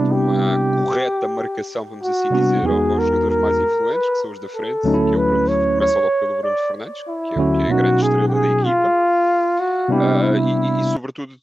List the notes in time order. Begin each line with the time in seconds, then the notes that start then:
Already playing: C3 G3 B3 D4 E4
0.12 G4
2.03 F#4
2.30 C3 G3 B3 D4 F#4
2.62 E2 F#3 B3 D#4 F#4 G#4
2.70 G#3
2.98 A#4
3.30 A#4
3.93 B4
4.55 A4
4.84 D2 F#3 A3 C#4 D#4
4.94 E4
5.16 B4
5.48 C#5
5.80 C#5
6.43 D5
7.08 E4
7.36 D2 F#3 A3 C#4 F#4
7.68 B2 F#3 A#3 C#4 D#4 F#4
8.02 G#4
8.28 G4
8.34 G#4
8.66 F4
9.60 F#4
9.88 C3 G3 B3 D4 E4 G4
10.23 E4